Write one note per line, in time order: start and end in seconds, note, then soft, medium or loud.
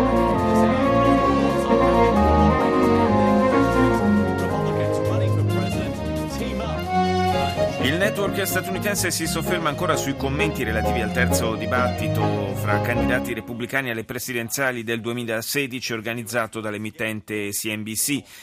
0.00 0.34 A#1 medium
0.00 1.66 F3 medium
0.00 0.13 C4 medium
0.00 0.34 C#4 medium
0.00 0.35 F4 medium
0.00 0.35 A#4 medium
0.00 0.34 C#5 medium
0.00 0.13 C6 medium
0.11 0.35 A#3 loud
0.11 0.20 F4 medium
0.11 0.20 C#5 medium
0.11 0.35 A#5 medium
0.34 0.80 F1 medium
0.34 0.68 A3 loud
0.34 0.80 C4 medium
0.34 0.79 F4 medium
0.34 0.80 C5 medium
0.34 0.81 D#5 medium
0.34 0.67 A5 medium
0.57 0.65 F4 medium
0.57 0.65 C5 medium
0.67 0.80 C4 loud
0.67 0.73 C6 medium
0.79 1.24 A#1 medium
0.79 1.24 A#3 medium
0.79 1.47 C#4 loud
0.79 1.25 F4 medium
0.79 1.24 C#5 medium
0.79 1.69 C#5 medium
0.79 1.45 C#6 loud
1.03 1.11 F4 medium
1.03 1.11 C#5 medium
1.23 1.69 C#2 medium
1.23 1.69 A#3 medium
1.23 1.47 G4 medium
1.23 1.68 A#4 medium
1.47 1.68 F4 medium
1.47 1.55 F4 medium
1.47 1.55 C#5 medium
1.67 2.14 A#1 medium
1.67 2.16 F3 medium
1.67 1.74 A#3 loud
1.67 2.16 C#4 medium
1.67 2.14 F4 medium
1.67 2.13 F4 medium
1.67 2.13 A#4 medium
1.67 2.17 C#5 medium
1.67 2.12 C#5 medium
1.67 1.73 A#5 medium
1.80 1.86 C4 medium
1.80 1.85 C6 loud
1.91 2.15 A#3 loud
1.91 2.13 A#5 loud
2.13 2.60 D#2 medium
2.13 2.59 F#3 medium
2.13 2.49 G#3 loud
2.13 2.61 D#4 medium
2.13 2.61 F#4 medium
2.13 2.60 F#4 medium
2.13 3.06 A#4 medium
2.13 3.05 A#4 medium
2.13 2.60 D#5 medium
2.13 2.51 G#5 loud
2.50 2.61 C4 loud
2.50 2.61 C6 medium
2.60 3.05 F#1 medium
2.60 3.05 F#3 medium
2.60 2.72 A#3 medium
2.60 3.06 C#4 medium
2.60 3.06 D#4 medium
2.60 3.06 F#4 medium
2.60 3.07 D#5 medium
2.60 2.70 A#5 medium
2.71 2.84 C4 medium
2.71 2.85 C6 loud
2.83 3.06 A#3 loud
2.83 3.07 A#5 medium
3.05 3.52 G#1 medium
3.05 3.54 F#3 medium
3.05 3.41 G#3 loud
3.05 3.53 C4 medium
3.05 3.52 F4 medium
3.05 3.52 F#4 medium
3.05 3.54 C5 medium
3.05 3.53 C5 medium
3.05 3.52 C5 medium
3.05 3.40 G#5 medium
3.40 3.46 C4 loud
3.40 3.53 C6 medium
3.52 3.99 A#1 medium
3.52 4.01 F3 medium
3.52 4.00 A#3 medium
3.52 3.61 C#4 loud
3.52 4.00 F4 medium
3.52 4.49 A#4 medium
3.52 3.99 A#4 medium
3.52 4.01 C#5 medium
3.52 3.75 C#6 medium
3.75 3.88 C4 medium
3.75 3.90 C6 medium
3.89 3.94 A#3 medium
3.89 3.99 A#5 medium
3.99 4.49 F#1 medium
3.99 4.51 C#3 medium
3.99 4.24 G#3 medium
3.99 4.50 C#4 medium
3.99 4.50 F#4 medium
3.99 4.50 A#4 medium
3.99 4.51 A#4 medium
3.99 4.50 A#4 medium
3.99 4.06 G#5 medium
4.24 4.30 F#3 medium
4.24 4.39 F#5 medium
4.37 4.43 F3 medium
4.37 4.48 F5 medium
4.48 4.99 G#1 medium
4.48 4.57 G#2 soft
4.48 5.24 D#3 medium
4.48 5.23 D#3 medium
4.48 5.28 C4 medium
4.48 5.23 G#4 soft
4.48 4.95 G#4 medium
4.48 5.26 C5 medium
4.48 5.25 C5 medium
4.48 5.23 C5 soft
4.48 5.23 D#5 medium
4.58 4.65 G#2 soft
4.66 4.73 G#2 soft
4.74 4.81 G#2 soft
4.82 4.89 G#2 soft
4.90 4.97 G#2 soft
4.98 5.05 G#2 soft
4.98 5.48 G#2 soft
4.98 5.11 C5 medium
5.06 5.13 G#2 medium
5.12 5.21 G#2 medium
5.12 5.25 C#5 medium
5.22 5.29 G#2 medium
5.22 5.49 C5 soft
5.30 5.38 G#2 medium
5.39 5.46 G#2 medium
5.48 5.71 F2 medium
5.48 5.71 F3 medium
5.48 5.56 F4 medium
5.48 5.57 F4 medium
5.48 5.70 F5 medium
5.72 5.77 D#2 soft
5.72 5.77 D#3 medium
5.72 5.77 D#4 medium
5.72 5.84 D#4 medium
5.72 5.84 D#5 medium
5.84 5.88 C#2 medium
5.84 5.89 C#3 soft
5.84 5.95 C#4 soft
5.84 5.95 C#5 medium
5.95 6.29 D#2 medium
5.95 6.30 D#3 medium
5.95 6.29 D#4 medium
5.95 6.30 D#4 medium
5.95 6.30 D#5 medium
6.30 6.41 C#2 medium
6.30 6.42 C#3 medium
6.30 6.34 C#4 medium
6.30 6.42 C#4 medium
6.30 6.41 C#5 medium
6.40 6.64 C2 medium
6.40 6.65 C3 medium
6.40 6.49 C4 medium
6.40 6.50 C4 medium
6.40 6.64 C5 medium
6.64 6.76 D#2 medium
6.64 6.70 D#3 medium
6.64 6.69 D#4 medium
6.64 6.76 D#4 medium
6.64 6.76 D#5 medium
6.75 6.87 F2 medium
6.75 6.81 F3 medium
6.75 6.80 F4 medium
6.75 6.88 F4 medium
6.75 6.81 F5 medium
6.86 7.32 F#2 medium
6.86 7.33 F#3 medium
6.86 7.32 F#4 medium
6.86 7.33 F#4 medium
6.86 7.32 F#5 medium
7.33 7.41 F1 medium
7.33 7.42 F3 medium
7.33 7.42 G#3 medium
7.33 7.42 C#4 medium
7.33 7.41 G#4 medium
7.33 7.41 C#5 medium
7.33 7.56 F5 loud
7.56 7.64 F1 medium
7.56 7.61 D#3 medium
7.56 7.64 G#3 medium
7.56 7.64 C#4 medium
7.56 7.64 G#4 medium
7.56 7.64 C#5 medium
7.56 7.67 D#5 medium
7.68 7.73 C#3 medium
7.68 7.79 C#5 medium
7.79 7.87 F#1 medium
7.79 7.88 D#3 medium
7.79 7.87 A#3 medium
7.79 7.87 C#4 medium
7.79 7.87 F#4 medium
7.79 7.87 C#5 medium
7.79 8.03 D#5 medium
8.02 8.11 F#1 medium
8.02 8.08 C#3 medium
8.02 8.10 A#3 soft
8.02 8.10 C#4 soft
8.02 8.10 F#4 soft
8.02 8.10 C#5 soft
8.02 8.14 C#5 medium
8.15 8.26 D#3 medium
8.15 8.21 D#5 medium
8.26 8.34 G#1 medium
8.26 8.74 F3 medium
8.26 8.34 G#3 soft
8.26 8.34 C#4 soft
8.26 8.34 F4 soft
8.26 8.34 C#5 soft
8.26 8.74 F5 medium
8.50 8.58 G#1 soft
8.50 8.58 G#3 soft
8.50 8.58 C#4 soft
8.50 8.58 F4 soft
8.50 8.58 C#5 soft
8.74 8.82 G#1 soft
8.74 8.96 A#3 medium
8.74 8.82 G#4 soft
8.74 8.82 C5 soft
8.98 9.06 G#1 soft
8.98 9.10 G#3 soft
8.98 9.06 G#4 soft
8.98 9.06 C5 soft
9.11 9.22 F#3 soft
9.22 9.61 C#2 medium
9.22 9.30 F3 medium
9.22 9.44 F5 medium
9.45 9.51 D#3 soft
9.45 9.57 G#3 medium
9.45 9.57 F4 soft
9.45 9.56 G#4 soft
9.45 9.56 C#5 soft
9.45 9.57 D#5 medium
9.58 9.63 C#3 soft
9.58 9.69 C#5 medium
9.69 10.07 G#1 soft
9.69 10.03 D#3 soft
9.69 10.04 D#5 medium
9.93 10.03 G#3 soft
9.93 10.03 F4 soft
9.93 10.03 G#4 soft
9.93 10.03 C#5 soft
10.04 10.15 C#3 medium
10.04 10.16 C#5 soft
10.15 10.54 D#2 medium
10.15 10.38 C3 medium
10.15 10.38 C5 medium
10.38 10.49 D#3 medium
10.38 10.49 G#3 soft
10.38 10.49 D#4 soft
10.38 10.49 G#4 soft
10.38 10.49 C5 soft
10.38 10.50 D#5 medium
10.50 10.61 F3 soft
10.50 10.55 F5 medium
10.61 10.99 D#2 soft
10.61 11.06 F#3 medium
10.61 11.06 F#5 medium
10.84 10.95 G#3 soft
10.84 10.95 D#4 medium
10.84 10.95 G#4 soft
10.84 10.95 C5 soft
11.07 11.45 F2 medium
11.07 11.30 F3 medium
11.07 11.30 F5 medium
11.30 11.41 D#3 medium
11.30 11.40 G#3 medium
11.30 11.40 C#4 medium
11.30 11.41 G#4 medium
11.30 11.41 C#5 soft
11.30 11.41 D#5 medium
11.41 11.53 C#3 soft
11.41 11.53 C#5 medium
11.53 11.91 F#2 medium
11.53 11.61 D#3 medium
11.53 11.75 D#5 medium
11.75 11.86 F#3 medium
11.75 11.86 A#3 medium
11.75 11.86 D#4 medium
11.75 11.86 F#4 medium
11.75 11.86 A#4 medium
11.75 11.87 F#5 medium
11.86 11.98 F3 medium
11.86 11.98 F5 medium
11.98 12.37 G#1 medium
11.98 12.34 D#3 medium
11.98 12.33 D#5 medium
12.21 12.33 C#4 medium
12.21 12.33 D#4 medium
12.21 12.32 F#4 medium
12.21 12.32 G#4 medium
12.34 12.46 C#3 medium
12.34 12.46 C#5 medium
12.46 12.87 G#1 medium
12.46 12.94 C3 medium
12.46 12.49 C5 medium
12.53 12.60 C#5 medium
12.61 12.95 C5 medium
12.70 12.82 G#3 soft
12.70 12.82 D#4 medium
12.70 12.82 F#4 medium
12.70 12.82 G#4 soft
12.94 13.22 C#2 medium
12.94 13.22 F3 medium
12.94 13.22 C#4 medium
12.94 13.22 C#4 soft
12.94 13.22 C#5 medium